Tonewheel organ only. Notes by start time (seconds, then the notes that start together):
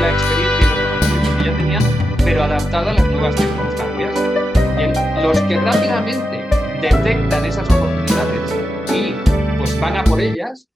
Already playing: G3 B3 D4 B4
2.18 G3 B3 D4 A#4
2.26 B4
4.55 G3 C4 D#4 C5
6.90 C#3 G3 E4 G#4
6.97 A4
9.27 G3 A3 D4 A4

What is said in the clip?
la experiencia y los conocimientos que ya tenían, pero adaptado a las nuevas circunstancias. Bien, los que rápidamente detectan esas oportunidades y pues van a por ellas,